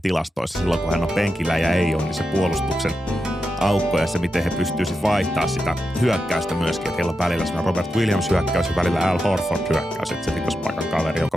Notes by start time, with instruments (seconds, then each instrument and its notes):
0.55 upright bass G1, steel-string acoustic guitar D3 G3 B3 G4, cuban tres B3, high bongo, high conga, maracas
0.73 cuban tres D4, high bongo, high conga
0.91 steel-string acoustic guitar D3 G3 B3 G4, high bongo, high conga, maracas
1.08 upright bass A1, steel-string acoustic guitar G3 B3 G4, cuban tres A4, high bongo, high conga, maracas
1.27 muted steel-string acoustic guitar stroke, high bongo, high conga, maracas
1.44 steel-string acoustic guitar G3 C4 E4, cuban tres C4, high conga, maracas
1.63 upright bass D2, steel-string acoustic guitar E3 G3 C4 E4, high bongo, low bongo, high conga, maracas
1.81 high bongo, high conga, maracas
1.99 steel-string acoustic guitar D3 A3 C4 F#4, high bongo, maracas
2.17 cuban tres C4, high bongo, high conga
2.34 steel-string acoustic guitar D3 A3 C4 F#4, high bongo, high conga, maracas
2.53 upright bass C2, steel-string acoustic guitar A3 C4 F#4, cuban tres G4, high bongo, high conga, maracas
2.71 cuban tres E4, muted steel-string acoustic guitar stroke, high bongo, high conga, maracas
2.89 steel-string acoustic guitar A3 C4 E4, cuban tres C4, high conga, maracas
3.07 upright bass G1, steel-string acoustic guitar C3 E3 A3 C4 E4, high bongo, low bongo, high conga, maracas
3.25 cuban tres B3, high bongo, high conga, maracas
3.43 steel-string acoustic guitar D3 G3 B3 G4, cuban tres B3, high bongo, high conga, maracas
3.61 cuban tres D4, high bongo, high conga
3.79 steel-string acoustic guitar D3 G3 B3 G4, high bongo, high conga, maracas
3.97 upright bass A1, steel-string acoustic guitar G3 B3 G4, cuban tres A4, high bongo, high conga, maracas
4.15 muted steel-string acoustic guitar stroke, high bongo, high conga, maracas
4.33 steel-string acoustic guitar G3 C4 E4, cuban tres C4, high conga, maracas
4.51 upright bass D2, steel-string acoustic guitar E3 G3 C4 E4, high bongo, low bongo, high conga, maracas
4.69 high bongo, high conga, maracas
4.87 steel-string acoustic guitar D3 A3 C4 F#4, high bongo, high conga, maracas
5.05 cuban tres C4, high bongo, high conga
5.23 steel-string acoustic guitar D3 A3 C4 F#4, high bongo, high conga, maracas
5.41 upright bass C2, steel-string acoustic guitar A3 C4 F#4, cuban tres G4, high bongo, high conga, maracas
5.59 cuban tres E4, muted steel-string acoustic guitar stroke, high bongo, high conga, maracas
5.77 steel-string acoustic guitar A3 C4 E4, cuban tres C4, high conga, maracas
5.95 upright bass G1, steel-string acoustic guitar C3 E3 A3 C4 E4, high bongo, low bongo, high conga, maracas
6.13 cuban tres B3, high bongo, high conga, maracas
6.31 steel-string acoustic guitar D3 G3 B3 G4, cuban tres B3, high bongo, high conga, maracas
6.49 cuban tres D4, high bongo, high conga
6.66 steel-string acoustic guitar D3 G3 B3 G4, high bongo, high conga, maracas
6.85 upright bass A1, steel-string acoustic guitar G3 B3 G4, cuban tres A4, high bongo, high conga, maracas
7.03 muted steel-string acoustic guitar stroke, high bongo, high conga, maracas
7.21 steel-string acoustic guitar G3 C4 E4, cuban tres C4, high conga, maracas
7.39 upright bass D2, steel-string acoustic guitar E3 G3 C4 E4, high bongo, low bongo, high conga, maracas
7.57 high bongo, high conga, maracas
7.75 steel-string acoustic guitar D3 A3 C4 F#4, high bongo, high conga, maracas
7.93 cuban tres C4, high bongo, high conga
8.11 steel-string acoustic guitar D3 A3 C4 F#4, high bongo, high conga, maracas
8.29 upright bass C2, steel-string acoustic guitar A3 C4 F#4, cuban tres G4, high bongo, high conga, maracas
8.47 cuban tres E4, muted steel-string acoustic guitar stroke, high bongo, high conga, maracas
8.65 steel-string acoustic guitar A3 C4 E4, cuban tres C4, high conga, maracas
8.83 upright bass G1, steel-string acoustic guitar C3 E3 A3 C4 E4, high bongo, low bongo, high conga, maracas
9.01 cuban tres B3, high bongo, high conga, maracas
9.19 steel-string acoustic guitar D3 G3 B3 G4, cuban tres B3, high bongo, high conga, maracas
9.37 cuban tres D4, high bongo, high conga
9.54 steel-string acoustic guitar D3 G3 B3 G4, high bongo, high conga, maracas
9.73 upright bass A1, steel-string acoustic guitar G3 B3 G4, cuban tres A4, high bongo, high conga, maracas
9.91 muted steel-string acoustic guitar stroke, high bongo, high conga, maracas
10.09 steel-string acoustic guitar G3 C4 E4, cuban tres C4, high conga
10.27 upright bass D2, steel-string acoustic guitar E3 G3 C4 E4, high bongo, low bongo, high conga, maracas
10.45 high bongo, high conga, maracas
10.63 steel-string acoustic guitar D3 A3 C4 F#4, high bongo, high conga, maracas
10.80 cuban tres C4, high bongo, high conga, maracas
10.98 steel-string acoustic guitar D3 A3 C4 F#4, high conga, maracas
11.17 upright bass C2, steel-string acoustic guitar A3 C4 F#4, cuban tres G4, high conga, maracas